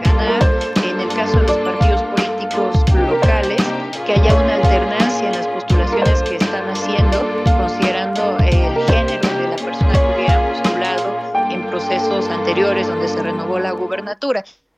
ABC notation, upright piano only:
X:1
M:4/4
L:1/16
Q:"Swing 16ths" 1/4=85
K:Bblyd
V:1 name="Upright piano"
z B c3 z3 d2 f6 | z B c3 z3 _d2 f6 | z B c3 z3 d2 f6 | z B c3 z3 _d2 f6 |
g12 z4 |]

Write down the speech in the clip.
ganar. En el caso de los partidos políticos locales, que haya una alternancia en las postulaciones que están haciendo, considerando el género de la persona que hubieran postulado en procesos anteriores donde se renovó la gubernatura.